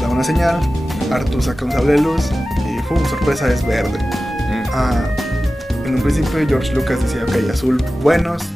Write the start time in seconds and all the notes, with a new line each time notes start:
Already playing: C2 D#3 A#3 C4 D4 G4
0.00 A5
0.22 D#3 A#3 C4 D4 G4, muted fretless electric bass stroke, hi-hat pedal, ride
0.35 C2, kick, ride
0.49 hi-hat pedal, ride, muted conga
0.62 C2, kick
0.74 D#2, snare, hi-hat pedal, ride
0.88 snare, ride
1.00 D#3 A#3 C4 D4 G4, snare, hi-hat pedal, ride, high conga
1.27 kick, hi-hat pedal, ride, muted conga
1.39 C2, snare, ride
1.68 F5
1.78 C2 A#3 C4 D#4 G5, kick, snare, high conga
1.94 A5
2.04 A#5
2.18 C2 A#3 C4 D#4 D5, kick, snare, high conga
2.31 C2 A#3 C4 D#4 G5, kick, snare, high conga
2.46 A#5
2.56 C2 A#3 C4 D#4 A5, kick, snare, high conga
2.73 A#5
2.84 C5
2.96 C2 A#3 C4 D#4, kick, snare, high conga
3.21 C2 A#3 C4 D#4, kick, snare, high conga
3.35 D#5
3.48 C2 A#3 C4 D#4, kick, snare, high conga
3.60 A#1 F3 C4 C#4 D#4 G#4 F5, kick, hi-hat pedal, ride
3.87 G#5, snare, hi-hat pedal, ride, muted conga
4.00 F3 C4 C#4 D#4 A#4, kick, ride
4.13 snare, hi-hat pedal, ride, high conga
4.27 muted fretless electric bass stroke
4.39 A#1, kick, snare, hi-hat pedal, ride
4.52 ride
4.65 D#4 G#4 C5, muted fretless electric bass stroke, hi-hat pedal, ride, muted conga
4.79 G#1 F3 C4 C#4 D#4 G#4
4.91 G#1 D#5, kick, snare, hi-hat pedal, ride, high conga
5.05 G#1, ride
5.17 F3 C4 C#4 D#4 G#4, snare, hi-hat pedal, ride, high conga
5.31 A#1, snare
5.44 D#4 F4 C#5, kick, hi-hat pedal, ride, muted conga
5.59 snare
5.70 A#2 F3 C4 C#4 D#4 G#4, kick, hi-hat pedal, ride, muted conga
5.84 muted fretless electric bass stroke
5.97 A#1 C5, hi-hat pedal, ride, muted conga
6.10 G#1 F3 C4 C#4 D#4 G#4, kick, ride
6.22 A#4, snare, hi-hat pedal, ride, high conga
6.36 muted fretless electric bass stroke
6.48 A#2 C#5, kick, hi-hat pedal, ride, low conga
6.63 A#1
6.75 D#4 F4, hi-hat pedal, ride, muted conga
6.87 F3 C4 C#4 D#4 G4
6.94 C5
7.00 A#4, kick, hi-hat pedal, ride
7.14 D#4 A#4
7.27 G2 F3 C4 C#4 D#4 G#4, snare, hi-hat pedal, ride, high conga
7.42 snare
7.53 D#4 G4, kick, hi-hat pedal, ride, muted conga, low conga
7.66 ride
7.79 C2 F3 A#3 D4 D#4 G4 D#5, kick, hi-hat pedal, ride, muted conga
8.06 G5, snare, hi-hat pedal, ride, muted conga
8.18 A#3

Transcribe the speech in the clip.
da una señal. Artu saca un sable de luz. Y ¡fum! Sorpresa, es verde. Mm. Ah, en un principio George Lucas decía, ok, azul buenos,